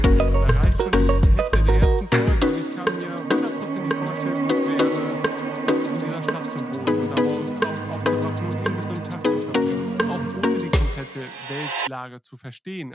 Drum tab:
HH |------o-------o-|----------------|----------------|----------------|
SH |xx-xxx-xxx-xxxxx|xxxxxxxxxxxxxxxx|xxxxxxxxxxxxxxxx|xxxxxxxxxxxxxxxx|
CP |--------------x-|----------------|----------------|----------------|
SD |---r--r---r-----|---r--r---r-----|---r--r---r-----|---r--r---r-----|
T2 |---o----------o-|----------------|----------------|----------------|
BD |o---o---o---o--o|----------------|----------------|----------------|

HH |----------------|
SH |xx-xxx-x--------|
CP |----------------|
SD |---r--r-o-------|
T2 |----------------|
BD |--------o-------|